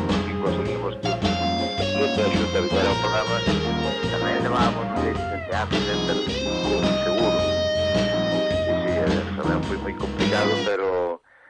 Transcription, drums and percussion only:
0.09 kick, snare, closed hi-hat
0.46 snare, closed hi-hat
0.65 kick, snare, closed hi-hat
1.03 snare, closed hi-hat
1.22 kick, snare, closed hi-hat
1.58 snare, closed hi-hat
1.78 kick, closed hi-hat
2.14 snare, closed hi-hat
2.33 kick, snare, closed hi-hat
2.70 snare, closed hi-hat
2.90 kick, closed hi-hat
3.26 snare, closed hi-hat
3.46 kick, snare, closed hi-hat
3.83 snare, closed hi-hat
4.03 kick, closed hi-hat
4.40 snare, closed hi-hat
4.59 kick, snare, closed hi-hat
4.96 snare, closed hi-hat
5.15 kick, closed hi-hat
5.52 snare, closed hi-hat
5.71 kick, snare, closed hi-hat
6.07 snare, closed hi-hat
6.27 kick, closed hi-hat
6.63 snare, closed hi-hat
6.83 kick, snare, closed hi-hat
7.19 snare, closed hi-hat
7.39 kick, snare, closed hi-hat
7.75 snare, closed hi-hat
7.94 kick, snare, closed hi-hat
8.31 snare, closed hi-hat
8.50 kick, closed hi-hat
8.88 snare, closed hi-hat
9.07 kick, snare, closed hi-hat
9.43 snare, closed hi-hat
9.63 kick, snare, closed hi-hat
9.99 snare, closed hi-hat
10.19 kick, snare, closed hi-hat
10.55 snare, closed hi-hat

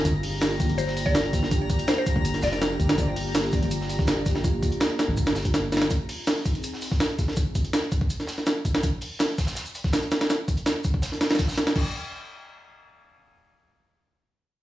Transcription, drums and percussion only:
0.05 kick, closed hi-hat, shaker
0.23 closed hi-hat, open hi-hat
0.41 snare, closed hi-hat, shaker
0.60 kick, closed hi-hat, shaker
0.69 closed hi-hat
0.78 closed hi-hat, shaker
0.87 snare
0.97 open hi-hat, shaker
1.05 kick, snare
1.15 snare, closed hi-hat, shaker
1.25 closed hi-hat
1.32 kick, snare, closed hi-hat, shaker
1.43 snare
1.51 kick, closed hi-hat, shaker
1.70 kick, closed hi-hat, shaker
1.79 closed hi-hat
1.88 snare, closed hi-hat, shaker
2.06 kick, closed hi-hat, shaker
2.16 kick
2.25 closed hi-hat, shaker
2.34 snare, closed hi-hat
2.42 snare, closed hi-hat, shaker
2.52 snare, closed hi-hat
2.62 snare, closed hi-hat, shaker
2.80 kick, closed hi-hat, shaker
2.89 snare, closed hi-hat
2.98 kick, closed hi-hat, shaker
3.16 closed hi-hat, open hi-hat
3.35 snare, closed hi-hat, shaker
3.52 kick, closed hi-hat, shaker
3.63 closed hi-hat
3.71 closed hi-hat, shaker
3.81 snare
3.89 open hi-hat, shaker
3.99 kick, snare
4.07 snare, closed hi-hat, shaker
4.17 closed hi-hat
4.26 kick, snare, closed hi-hat, shaker
4.35 snare
4.44 kick, closed hi-hat, shaker
4.63 kick, closed hi-hat, shaker
4.72 closed hi-hat
4.80 snare, closed hi-hat, shaker
4.99 snare, closed hi-hat, shaker
5.17 kick, closed hi-hat, shaker
5.26 snare, closed hi-hat
5.35 snare, shaker
5.44 kick, closed hi-hat
5.54 snare, closed hi-hat, shaker
5.72 snare, closed hi-hat, shaker
5.77 snare, closed hi-hat
5.81 snare, closed hi-hat
5.90 kick, closed hi-hat, shaker
6.09 closed hi-hat, open hi-hat
6.27 snare, closed hi-hat, shaker
6.45 kick, closed hi-hat, shaker
6.55 closed hi-hat
6.63 closed hi-hat, shaker
6.74 snare
6.81 open hi-hat, shaker
6.91 kick, snare
7.00 snare, closed hi-hat, shaker
7.10 closed hi-hat
7.18 kick, snare, closed hi-hat, shaker
7.28 snare
7.36 kick, closed hi-hat, shaker
7.55 kick, closed hi-hat, shaker
7.64 closed hi-hat
7.73 snare, closed hi-hat, shaker
7.91 kick, closed hi-hat, shaker
8.01 kick
8.10 closed hi-hat, shaker
8.20 snare, closed hi-hat
8.27 snare, closed hi-hat, shaker
8.38 snare, closed hi-hat
8.46 snare, closed hi-hat, shaker
8.65 kick, closed hi-hat, shaker
8.74 snare, closed hi-hat
8.83 kick, closed hi-hat, shaker
9.01 closed hi-hat, open hi-hat
9.19 snare, closed hi-hat, shaker
9.38 kick, snare, closed hi-hat, shaker
9.47 snare, closed hi-hat, shaker
9.55 snare, closed hi-hat, shaker
9.65 shaker
9.74 open hi-hat, shaker
9.84 kick, snare
9.93 snare, closed hi-hat, shaker
10.03 closed hi-hat
10.11 snare, closed hi-hat, shaker
10.21 snare, closed hi-hat
10.30 snare, closed hi-hat, shaker
10.48 kick, closed hi-hat, shaker
10.57 closed hi-hat
10.66 snare, closed hi-hat, shaker
10.84 kick, closed hi-hat, shaker
10.94 kick
11.02 snare, closed hi-hat, shaker
11.12 snare, closed hi-hat
11.21 snare, closed hi-hat, shaker
11.30 snare, closed hi-hat
11.35 snare, closed hi-hat, shaker
11.39 kick, snare, closed hi-hat
11.48 snare, shaker
11.52 snare, shaker
11.57 snare, closed hi-hat, shaker
11.66 snare, closed hi-hat
11.76 kick, crash

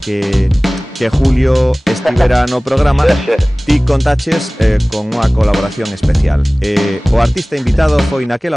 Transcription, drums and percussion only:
0.03 closed hi-hat
0.22 snare, closed hi-hat
0.33 closed hi-hat
0.51 kick, closed hi-hat
0.64 cross-stick, snare, closed hi-hat
0.95 closed hi-hat
1.13 kick, closed hi-hat
1.25 kick, closed hi-hat
1.55 closed hi-hat
1.74 closed hi-hat
1.87 cross-stick, snare, closed hi-hat
2.16 kick, closed hi-hat
2.35 closed hi-hat
2.47 closed hi-hat
2.67 closed hi-hat
2.77 kick, closed hi-hat
2.99 closed hi-hat
3.09 cross-stick, snare, closed hi-hat
3.39 kick, closed hi-hat
3.59 closed hi-hat
3.70 closed hi-hat
3.87 closed hi-hat
4.00 closed hi-hat
4.19 closed hi-hat
4.32 cross-stick, snare, closed hi-hat
4.49 closed hi-hat
4.61 kick, closed hi-hat
4.80 closed hi-hat
4.92 closed hi-hat
5.12 snare, closed hi-hat
5.22 closed hi-hat
5.41 kick, closed hi-hat
5.54 cross-stick, snare, closed hi-hat
5.72 closed hi-hat
5.85 closed hi-hat
6.03 kick, closed hi-hat
6.15 kick, closed hi-hat
6.45 closed hi-hat
6.64 closed hi-hat
6.77 cross-stick, snare, closed hi-hat
7.06 kick, closed hi-hat
7.25 closed hi-hat
7.37 closed hi-hat
7.57 closed hi-hat
7.67 kick, closed hi-hat
7.88 closed hi-hat
7.99 cross-stick, snare, closed hi-hat

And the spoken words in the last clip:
que que Julio estivera no programa, ti contaches eh, con unha colaboración especial. Eh, o artista invitado foi naquela